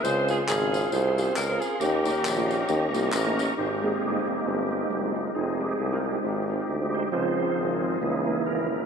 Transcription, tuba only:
X:1
M:4/4
L:1/8
Q:"Swing" 1/4=135
K:Ab
V:1 name="Tuba" clef=bass
D,,2 A,,,2 C,,2 D,, z | E,,2 B,,,2 E,, C,, =A,,,2 | A,,,2 G,,, F,,, G,,,2 _G,,,2 | F,,,2 C,,2 A,,,2 =D,,2 |
D,,2 A,,,2 D,,2 A,,,2 |]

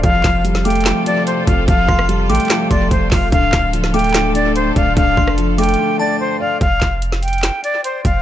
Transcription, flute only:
X:1
M:4/4
L:1/8
Q:1/4=146
K:F
V:1 name="Flute"
f2 z g2 d c f | f2 z g2 d c f | f2 z g2 d c f | f2 z g2 d c f |
f2 z g2 d c f |]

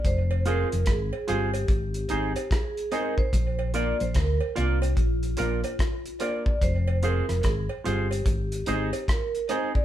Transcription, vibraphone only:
X:1
M:4/4
L:1/16
Q:"Swing 16ths" 1/4=73
K:Bbmix
V:1 name="Vibraphone"
c2 B2 A2 G6 A2 B c- | c2 d c B2 F8 d2 | c2 B2 A2 G6 B2 c d |]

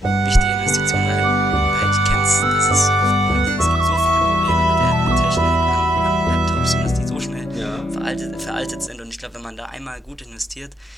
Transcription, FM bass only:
X:1
M:6/8
L:1/16
Q:3/8=68
K:Edor
V:1 name="FM bass" clef=bass
G,,6 G,,4 D,, z | G,,6 G,,4 D,, z | E,,6 E,,4 B,,, z | E,,6 E,,4 B,,, z |
z12 |]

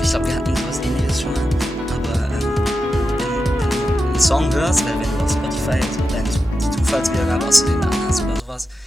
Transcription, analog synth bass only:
X:1
M:4/4
L:1/16
Q:"Swing 16ths" 1/4=114
K:A
V:1 name="Analog synth bass" clef=bass
E,,,3 G,,, z B,,, B,,,2 z B,,, B,,,2 z2 E,,, D,, | C,,3 G,, z G,,, G,,,2 z G,,, G,,,2 z G,,, C,, =C,, | B,,,3 D,, z F,,, F,,,2 z F,,, F,,,2 z2 E,,, _B,,, | A,,,3 C,, z E,, E,,2 z E,, E,,2 z C,, F,,, =F,,, |]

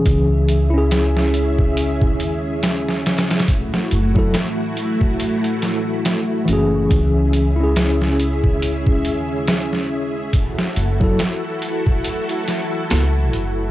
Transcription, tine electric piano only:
X:1
M:4/4
L:1/16
Q:"Swing 16ths" 1/4=70
K:C#m
V:1 name="Tine electric piano"
[E,CG]3 [CEG]12- [CEG] | z3 [F,EA] z8 z2 [E,CG]2- | [E,CG]3 [CEG]12- [CEG] | z3 [F,EA] z12 |]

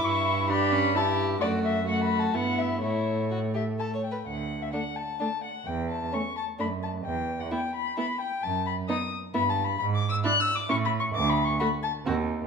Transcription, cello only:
X:1
M:3/4
L:1/8
Q:1/4=130
K:D
V:1 name="Cello" clef=bass
G,,6 | F,,4 G,,2 | A,,4- A,, z | D,,2 z4 |
E,,2 z2 F,,2 | E,,2 z4 | F,,2 z2 G,,2 | [K:A] G,,2 z2 A,,2 |
D,,2 z2 ^D,,2 |]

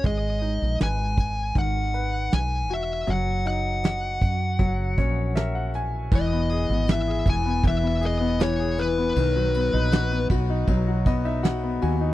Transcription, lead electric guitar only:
X:1
M:4/4
L:1/8
Q:1/4=79
K:Elyd
V:1 name="Lead electric guitar"
d2 g2 f2 g e | f f6 z | d2 e g e d c B- | B3 z4 z |]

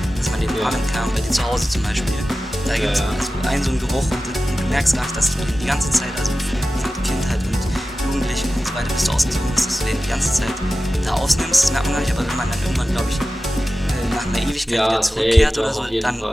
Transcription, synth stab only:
X:1
M:4/4
L:1/8
Q:"Swing 16ths" 1/4=132
K:F#m
V:1 name="Synth stab"
z [CFAB] z [CFAc] [CFAc] z3 | z [CFAc] z [CFAc] z [CFAe] z [CFAe] | z [CFAB] z [CFAc] [CFAc] z3 | z [CFAc] z [CFAc] z [CFAe] z [CFAe] |
z [CFAB] z [CFAc] [CFAc] z2 [CFAc] | z [CFAc] z [CFAc] z [CFAe] z [CFAe] | z [CFAB] z [CFAc] [CFAc] z3 | z [CFAc] z [CFAc] z [CFAe] z [CFAe] |]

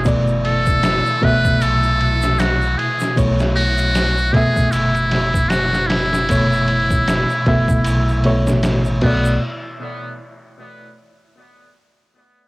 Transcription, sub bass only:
X:1
M:4/4
L:1/16
Q:"Swing 16ths" 1/4=77
K:Amix
V:1 name="Sub bass" clef=bass
F,,,4- F,,, z F,,,2 B,,,6 z2 | B,,,6 z2 F,,,8- | F,,,4- F,,, z F,,,2 B,,,3 A,,,3 B,,,2 | z16 |]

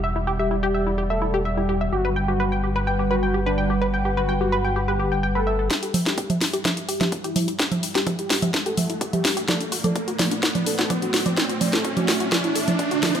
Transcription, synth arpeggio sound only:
X:1
M:4/4
L:1/16
Q:1/4=127
K:Em
V:1 name="Synth arpeggio sound"
e E G e E G e E G e E G e E G e | G B g G B g G B g G B g G B g G | B g G B g G B g G B G g g B e A | E G e E G e E G e E G e E G e E |
G e E G e E G e E G e E G e E G | d D F d D F d D F d D F d D F d | D F d D F d D F d D A D D F A C |]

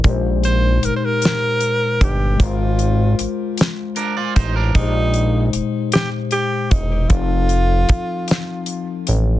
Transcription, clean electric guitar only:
X:1
M:6/8
L:1/16
Q:3/8=51
K:Bbmix
V:1 name="Clean electric guitar"
z12 | z8 [DB] [Fd] [Ec] [DB]- | [DB] z8 z3 | z12 |]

